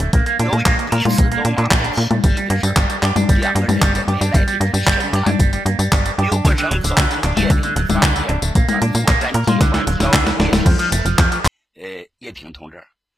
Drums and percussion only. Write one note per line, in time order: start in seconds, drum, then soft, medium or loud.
0.00 closed hi-hat soft
0.13 kick loud
0.13 closed hi-hat medium
0.26 closed hi-hat soft
0.39 closed hi-hat medium
0.53 closed hi-hat soft
0.66 kick loud
0.66 clap loud
0.66 closed hi-hat medium
0.79 closed hi-hat soft
0.92 closed hi-hat medium
1.05 closed hi-hat soft
1.05 high tom medium
1.18 kick loud
1.18 closed hi-hat medium
1.32 closed hi-hat soft
1.45 closed hi-hat medium
1.58 closed hi-hat soft
1.71 kick loud
1.71 clap loud
1.71 closed hi-hat medium
1.84 closed hi-hat soft
1.97 closed hi-hat soft
2.11 closed hi-hat soft
2.11 high tom medium
2.24 kick loud
2.24 closed hi-hat medium
2.24 tambourine soft
2.37 closed hi-hat soft
2.37 tambourine soft
2.50 closed hi-hat medium
2.63 closed hi-hat soft
2.63 tambourine medium
2.76 kick loud
2.76 clap loud
2.76 closed hi-hat medium
2.76 tambourine soft
2.90 closed hi-hat soft
2.90 tambourine soft
3.03 clap medium
3.03 closed hi-hat medium
3.16 closed hi-hat soft
3.16 high tom medium
3.16 tambourine medium
3.29 kick loud
3.29 closed hi-hat medium
3.29 tambourine soft
3.42 closed hi-hat soft
3.42 tambourine soft
3.56 closed hi-hat medium
3.69 closed hi-hat soft
3.69 high tom medium
3.69 tambourine medium
3.82 kick loud
3.82 clap loud
3.82 closed hi-hat medium
3.82 tambourine soft
3.95 closed hi-hat soft
3.95 tambourine soft
4.08 closed hi-hat soft
4.21 closed hi-hat soft
4.21 tambourine medium
4.34 kick loud
4.34 closed hi-hat medium
4.34 tambourine soft
4.48 closed hi-hat soft
4.48 tambourine soft
4.61 closed hi-hat medium
4.74 closed hi-hat soft
4.74 tambourine medium
4.87 kick loud
4.87 clap loud
4.87 closed hi-hat medium
4.87 tambourine soft
5.00 closed hi-hat soft
5.00 tambourine soft
5.13 closed hi-hat medium
5.27 closed hi-hat soft
5.27 high tom medium
5.27 tambourine medium
5.40 kick loud
5.40 closed hi-hat medium
5.40 tambourine soft
5.53 closed hi-hat soft
5.53 tambourine soft
5.66 closed hi-hat medium
5.79 closed hi-hat soft
5.79 tambourine medium
5.92 kick loud
5.92 clap loud
5.92 closed hi-hat medium
5.92 tambourine soft
6.06 closed hi-hat soft
6.06 tambourine soft
6.19 closed hi-hat soft
6.32 closed hi-hat soft
6.32 tambourine medium
6.45 kick loud
6.45 closed hi-hat medium
6.45 tambourine soft
6.58 closed hi-hat soft
6.58 tambourine soft
6.71 closed hi-hat medium
6.84 closed hi-hat soft
6.84 tambourine medium
6.97 kick loud
6.97 clap loud
6.97 closed hi-hat medium
6.97 tambourine medium
7.11 closed hi-hat soft
7.11 tambourine soft
7.24 clap medium
7.24 closed hi-hat medium
7.37 closed hi-hat soft
7.37 high tom medium
7.37 tambourine medium
7.50 kick loud
7.50 closed hi-hat medium
7.50 tambourine soft
7.63 closed hi-hat soft
7.63 tambourine soft
7.76 closed hi-hat medium
7.90 closed hi-hat soft
7.90 high tom medium
7.90 tambourine medium
8.03 kick loud
8.03 clap loud
8.03 closed hi-hat medium
8.03 tambourine soft
8.16 closed hi-hat soft
8.16 tambourine soft
8.29 closed hi-hat soft
8.42 closed hi-hat soft
8.42 tambourine medium
8.55 kick loud
8.55 closed hi-hat medium
8.55 tambourine soft
8.69 closed hi-hat soft
8.69 high tom medium
8.69 tambourine soft
8.82 closed hi-hat medium
8.95 closed hi-hat soft
8.95 tambourine medium
9.08 kick loud
9.08 clap loud
9.08 closed hi-hat loud
9.08 tambourine medium
9.21 closed hi-hat soft
9.21 tambourine soft
9.34 closed hi-hat medium
9.48 closed hi-hat soft
9.48 high tom medium
9.48 tambourine medium
9.61 kick loud
9.61 snare medium
9.61 closed hi-hat medium
9.61 tambourine medium
9.74 snare medium
9.74 closed hi-hat soft
9.74 tambourine soft
9.87 closed hi-hat medium
10.00 snare medium
10.00 closed hi-hat soft
10.00 tambourine medium
10.13 kick loud
10.13 snare medium
10.13 clap loud
10.13 closed hi-hat medium
10.13 tambourine medium
10.27 snare medium
10.27 closed hi-hat soft
10.27 tambourine soft
10.40 snare medium
10.40 closed hi-hat soft
10.53 snare medium
10.53 closed hi-hat soft
10.53 high tom medium
10.53 tambourine medium
10.66 kick loud
10.66 closed hi-hat medium
10.66 crash loud
10.66 tambourine soft
10.79 closed hi-hat soft
10.79 tambourine soft
10.92 closed hi-hat loud
10.92 tambourine medium
11.06 closed hi-hat soft
11.06 tambourine soft
11.19 kick loud
11.19 clap loud
11.19 closed hi-hat medium
11.19 tambourine soft
11.32 closed hi-hat soft
11.32 tambourine soft